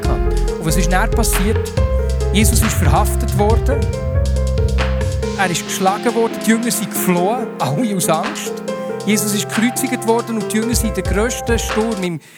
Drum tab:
HH |x-----x-x-----x-x-----x-------x-|x-----x-x-----x-------x-x---x---|x-----x-x-----x-x-x---x-----o-x-|x-----x-----x---x-----x---x-x---|
CP |------------------------x-------|----------------x---------------|------------------------x-------|--------------------------------|
SD |----------------------------r---|--------------------r---------r-|----------------------------r---|--------------------------------|
BD |o-------------------o-----------|o-----------o-o-----o-----------|o-----o-------------o-----------|--------------------------------|

HH |x---x-------x---------x---x-x---|x-----x-----x---x-----x---x-x---|x---x-------x---------x---x-xxx-|
CP |------------------------x-------|----------------x---------------|------------------------x-------|
SD |--------------------------------|--------------------------------|--------------------------------|
BD |--------------------------------|--------------------------------|------o-----o-------o-----------|